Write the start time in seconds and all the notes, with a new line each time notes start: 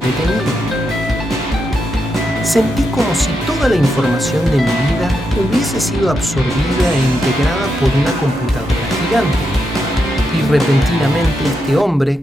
0.04 A1 A2 E3 A3, open hi-hat, crash
0.24 A2 E3, kick, open hi-hat
0.28 C5
0.40 D5
0.45 A1 A2 E3, snare, open hi-hat
0.68 A2 E3 C5, open hi-hat
0.87 A1 A2 E3 E5, open hi-hat
1.09 A1 A2 E3, kick, open hi-hat
1.20 A5
1.30 A1 A2 E3 A3, snare, open hi-hat
1.51 A1 A2 E3 G5, kick, open hi-hat
1.72 A1 A2 E3 A5, kick, open hi-hat
1.93 A1 A2 E3 A5, kick, open hi-hat
2.14 A1 A2 E3 E5, snare, open hi-hat
2.36 A1 A2 E3, open hi-hat
2.56 D2 A2 E3, open hi-hat
2.78 A2 E3, kick, open hi-hat
2.97 C2 C3 G3 C4, snare, open hi-hat
3.18 D2 D3 A3 D4, kick, open hi-hat
3.40 A1 A2 E3 A3, open hi-hat
3.62 A2 E3 C5, kick, open hi-hat
3.74 D5
3.83 A1 A2 E3, snare, open hi-hat
3.99 A4
4.04 A2 E3 C5, open hi-hat
4.25 A1 A2 E3, open hi-hat
4.46 A1 A2 E3, kick, open hi-hat
4.59 E5
4.67 A1 A2 E3 A3, snare, open hi-hat
4.88 A1 A2 E3, kick, open hi-hat
5.03 A5
5.09 A1 A2 E3, kick, open hi-hat
5.14 A5
5.31 A1 A2 E3, kick, open hi-hat
5.53 A1 A2 E3, snare, open hi-hat
5.73 A1 A2 E3, open hi-hat
5.94 G1 A2 E3, kick
6.16 A2 E3, kick
6.36 F1 F2 C3 F3, kick
6.49 snare
6.59 B1 B2 F#3 B3, kick
6.70 snare
6.80 A1 A2 E3 A3 E4 C5 A5, kick, crash
7.01 A1 A2 E3, open hi-hat
7.22 F2 F3 C4 F4, snare, open hi-hat
7.43 E2 E3 B3 E4 B4 B5, kick, open hi-hat
7.64 open hi-hat
7.86 A1 A2 E3 A3 C5 A5, kick, open hi-hat
8.06 snare, open hi-hat
8.28 open hi-hat
8.49 kick, open hi-hat
8.70 A1 A2 E3 A3, kick, open hi-hat
8.91 C2 C3 G3 C4 G4 C6, snare, open hi-hat
9.12 open hi-hat
9.31 G1 G2 E4 A5, kick, open hi-hat
9.35 D3 G3
9.54 A1 A2 E3 A3, kick, open hi-hat
9.75 snare, open hi-hat
9.96 C2 C3 G3 C4, kick, open hi-hat
10.17 D2 D3 A3 D4 A4 A5, kick, open hi-hat
10.39 D2 D3 A3, open hi-hat
10.60 A#2 A#3 F4 A#4, snare, open hi-hat
10.80 A2 A3 E4 A4 A5, kick, open hi-hat
11.03 open hi-hat
11.24 D2 D3 A3 D4 A5, kick, open hi-hat
11.45 snare, open hi-hat
11.67 open hi-hat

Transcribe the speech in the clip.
detenido. Sentí como si toda la información de mi vida hubiese sido absorbida e integrada por una computadora gigante. Y repentinamente este hombre